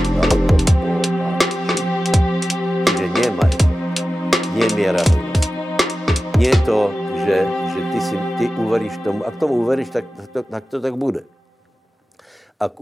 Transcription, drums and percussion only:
0.05 closed hi-hat
0.23 snare
0.31 closed hi-hat
0.49 kick
0.59 closed hi-hat
0.67 kick, closed hi-hat
1.04 closed hi-hat
1.40 snare, closed hi-hat
1.51 closed hi-hat
1.69 snare
1.77 closed hi-hat
2.06 closed hi-hat
2.14 kick, closed hi-hat
2.42 closed hi-hat
2.50 closed hi-hat
2.87 snare, closed hi-hat
2.97 closed hi-hat
3.16 snare
3.23 closed hi-hat
3.42 kick
3.52 closed hi-hat
3.60 kick, closed hi-hat
3.96 closed hi-hat
4.33 snare, closed hi-hat
4.43 closed hi-hat
4.61 snare
4.69 closed hi-hat
4.98 closed hi-hat
5.00 closed hi-hat
5.04 kick, closed hi-hat
5.06 closed hi-hat
5.12 closed hi-hat
5.35 kick, closed hi-hat
5.42 closed hi-hat
5.79 snare, closed hi-hat
5.90 closed hi-hat
6.08 kick, snare
6.16 closed hi-hat
6.34 kick
6.45 closed hi-hat
6.52 kick, snare

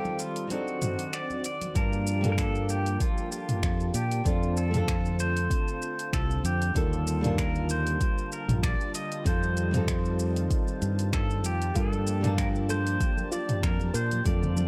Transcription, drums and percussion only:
0.05 muted conga, shaker
0.19 open hi-hat, shaker
0.36 open hi-hat, shaker
0.50 open hi-hat, muted conga, shaker
0.68 shaker
0.82 mid tom, open hi-hat, muted conga, shaker
0.99 open hi-hat, shaker
1.13 finger snap, shaker
1.30 muted conga, high conga, shaker
1.44 open hi-hat, shaker
1.61 open hi-hat, muted conga, shaker
1.75 kick, open hi-hat, shaker
1.93 shaker
2.07 shaker
2.24 mid tom, open hi-hat, shaker
2.38 finger snap, kick, open hi-hat, shaker
2.55 shaker
2.69 shaker
2.86 open hi-hat, shaker
3.00 kick, open hi-hat, shaker
3.18 shaker
3.32 shaker
3.49 mid tom, open hi-hat, shaker
3.63 finger snap, kick, shaker
3.80 shaker
3.94 open hi-hat, shaker
4.11 open hi-hat, shaker
4.25 kick, open hi-hat, shaker
4.43 shaker
4.57 shaker
4.74 mid tom, open hi-hat, shaker
4.88 finger snap, kick, open hi-hat, shaker
5.05 shaker
5.20 shaker
5.37 open hi-hat, shaker
5.50 kick, open hi-hat, shaker
5.68 shaker
5.82 shaker
5.99 open hi-hat, shaker
6.13 finger snap, kick, shaker
6.31 shaker
6.45 open hi-hat, shaker
6.62 open hi-hat, shaker
6.75 kick, open hi-hat, shaker
6.93 shaker
7.07 shaker
7.24 mid tom, open hi-hat, shaker
7.38 finger snap, kick, open hi-hat, shaker
7.55 shaker
7.69 shaker
7.87 open hi-hat, shaker
8.01 kick, open hi-hat, shaker
8.18 shaker
8.32 shaker
8.49 mid tom, open hi-hat, shaker
8.63 finger snap, kick, shaker
8.81 shaker
8.95 open hi-hat, shaker
9.12 open hi-hat, shaker
9.25 kick, open hi-hat, shaker
9.43 shaker
9.57 open hi-hat, shaker
9.74 mid tom, open hi-hat, shaker
9.88 finger snap, kick, open hi-hat, shaker
10.05 shaker
10.19 shaker
10.36 open hi-hat, shaker
10.50 kick, open hi-hat, shaker
10.68 shaker
10.82 open hi-hat, shaker
10.99 open hi-hat, shaker
11.13 finger snap, kick, shaker
11.30 shaker
11.44 open hi-hat, shaker
11.62 open hi-hat, shaker
11.75 kick, open hi-hat, shaker
11.93 muted conga, shaker
12.07 shaker
12.24 mid tom, open hi-hat, muted conga, shaker
12.38 finger snap, kick, open hi-hat, shaker
12.55 shaker
12.70 muted conga, shaker
12.87 open hi-hat, shaker
13.00 kick, open hi-hat, muted conga, shaker
13.17 high conga, shaker
13.32 shaker
13.49 mid tom, open hi-hat, muted conga, shaker
13.63 finger snap, kick, shaker
13.79 muted conga, shaker
13.94 open hi-hat, shaker
14.11 open hi-hat, high conga, shaker
14.25 kick, open hi-hat, muted conga, shaker
14.43 low conga, shaker
14.57 muted conga, high conga, shaker

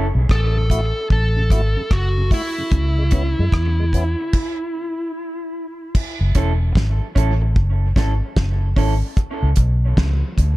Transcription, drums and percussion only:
0.29 kick, cross-stick
0.70 kick, closed hi-hat
1.10 kick
1.50 kick, cross-stick, closed hi-hat
1.91 kick, cross-stick
2.31 kick, open hi-hat
2.71 kick, hi-hat pedal
3.11 kick, closed hi-hat
3.52 kick, cross-stick
3.93 kick, closed hi-hat
4.33 kick, crash
5.95 kick, crash
6.35 kick, closed hi-hat
6.75 kick, snare
7.16 kick, closed hi-hat
7.56 kick
7.96 kick, snare, closed hi-hat
8.36 kick, snare
8.76 kick, open hi-hat
9.17 kick, hi-hat pedal
9.56 kick, closed hi-hat
9.97 kick, snare
10.38 kick, closed hi-hat

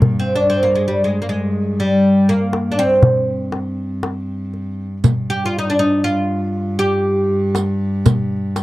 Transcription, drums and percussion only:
0.02 darbuka dum
2.53 darbuka tek
3.03 darbuka dum
3.52 darbuka tek
4.03 darbuka tek
4.53 darbuka ka
5.04 riq, darbuka dum
7.55 riq, darbuka tek
8.06 riq, darbuka dum
8.56 riq, darbuka tek

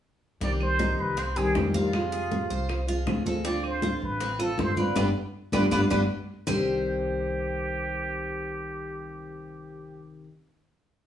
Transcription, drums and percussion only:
0.41 high bongo, high conga
0.61 high conga, claves
0.80 high bongo, high conga
0.99 high conga
1.18 high bongo, high conga
1.37 high conga, claves
1.55 high bongo, low bongo, high conga
1.75 high conga
1.93 high bongo, high conga, claves
2.13 high bongo, high conga
2.31 high bongo, high conga
2.50 high bongo, high conga
2.69 high bongo, high conga, claves
2.89 high conga
3.07 high bongo, low bongo, high conga, claves
3.26 high bongo, high conga
3.45 high bongo, high conga
3.64 high conga, claves
3.82 high bongo, high conga
4.02 high conga
4.20 high bongo, high conga
4.39 high conga, claves
4.58 high bongo, low bongo, high conga
4.76 high conga
4.96 low bongo, high conga, claves
5.52 low bongo, high conga, claves
5.71 low bongo, high conga, claves
5.91 low bongo, high conga, claves
6.47 low bongo, low conga, claves

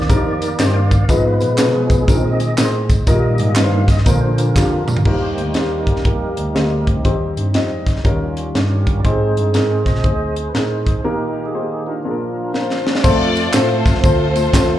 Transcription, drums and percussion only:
0.01 snare
0.10 kick, closed hi-hat, tambourine
0.42 closed hi-hat, tambourine
0.59 snare, clap, closed hi-hat, tambourine
0.91 kick, closed hi-hat, tambourine
1.09 kick, closed hi-hat, tambourine
1.40 closed hi-hat, tambourine
1.58 snare, clap, closed hi-hat, tambourine
1.90 kick, closed hi-hat, tambourine
2.08 kick, closed hi-hat, tambourine
2.40 closed hi-hat, tambourine
2.58 snare, clap, closed hi-hat, tambourine
2.90 kick, closed hi-hat, tambourine
3.07 kick, closed hi-hat, tambourine
3.38 closed hi-hat, tambourine
3.56 snare, clap, closed hi-hat, tambourine
3.88 kick, snare, closed hi-hat, tambourine
3.97 snare
4.06 kick, closed hi-hat, tambourine
4.38 closed hi-hat, tambourine
4.56 kick, snare, clap, tambourine
4.88 mid tom, tambourine
4.97 floor tom
5.05 kick, crash
5.38 closed hi-hat
5.54 snare, closed hi-hat
5.87 kick, closed hi-hat
5.96 snare
6.05 kick, closed hi-hat
6.37 closed hi-hat
6.56 snare, closed hi-hat
6.87 kick, closed hi-hat
7.05 kick, closed hi-hat
7.37 closed hi-hat
7.54 snare, closed hi-hat
7.87 kick, snare, closed hi-hat
7.96 snare
8.05 kick, closed hi-hat
8.37 closed hi-hat
8.55 snare, closed hi-hat
8.87 kick, closed hi-hat
9.05 kick, closed hi-hat
9.37 closed hi-hat
9.54 snare, closed hi-hat
9.86 kick, snare, closed hi-hat
9.95 snare
10.04 kick, closed hi-hat
10.36 closed hi-hat
10.55 snare, closed hi-hat
10.87 kick, closed hi-hat
12.54 snare
12.70 snare
12.87 snare
12.95 snare
13.04 kick, crash, tambourine
13.36 ride, tambourine
13.53 snare, clap, ride, tambourine
13.86 kick, snare, ride, tambourine
13.95 snare
14.04 kick, ride, tambourine
14.36 ride, tambourine
14.53 kick, snare, clap, ride, tambourine

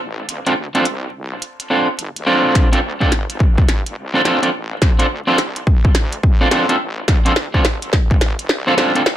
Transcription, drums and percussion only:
0.29 closed hi-hat
0.47 closed hi-hat
0.75 closed hi-hat
0.85 closed hi-hat
1.42 closed hi-hat
1.60 closed hi-hat
1.99 closed hi-hat
2.16 closed hi-hat
2.55 kick, snare, closed hi-hat
2.73 closed hi-hat
3.01 kick
3.12 snare, closed hi-hat
3.30 closed hi-hat
3.40 kick
3.58 kick
3.68 snare, closed hi-hat
3.86 closed hi-hat
4.25 snare, closed hi-hat
4.43 closed hi-hat
4.82 kick, snare, closed hi-hat
5.00 closed hi-hat
5.38 snare, closed hi-hat
5.56 closed hi-hat
5.67 kick
5.85 kick
5.95 snare, closed hi-hat
6.13 closed hi-hat
6.23 kick
6.51 snare, closed hi-hat
6.69 closed hi-hat
7.08 kick, snare, closed hi-hat
7.26 closed hi-hat
7.36 snare
7.54 kick
7.65 snare, closed hi-hat
7.82 closed hi-hat
7.93 kick, snare
8.11 kick
8.21 snare, closed hi-hat
8.39 closed hi-hat
8.49 snare
8.78 snare, closed hi-hat
8.95 closed hi-hat
9.06 snare

